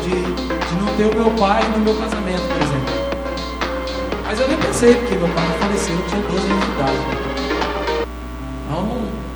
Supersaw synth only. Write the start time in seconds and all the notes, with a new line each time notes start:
0.12 E3 C4 A#4
0.50 E3 C4 C5
0.87 E3 C4 G4
1.25 E3 C4 A#4
1.62 E3 C4 A#4
2.12 F3 C#4 C5
2.50 F3 C#4 C#5
2.87 F3 C#4 A#4
3.25 F3 C#4 C5
3.62 F3 C#4 C5
4.12 A#2 G#3 C#4 A#4
4.50 A#2 G#3 C#4 C5
4.87 A#2 G#3 C#4 G#4
5.25 A#2 G#3 C#4 A#4
5.37 A#2 G#3 C#4 A#4
5.75 A#2 G#3 C#4 A#4
6.12 F3 D#4 G#4
6.50 F3 D#4 A#4
6.87 F3 D#4 G4
7.12 F3 D#4 G#4
7.50 F3 D#4 A#4
7.87 F3 D#4 G4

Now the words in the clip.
de, de não ter o meu pai no meu casamento, por exemplo. Mas eu nem pensei, porque meu pai já faleceu, eu tinha 12 anos de idade. Então,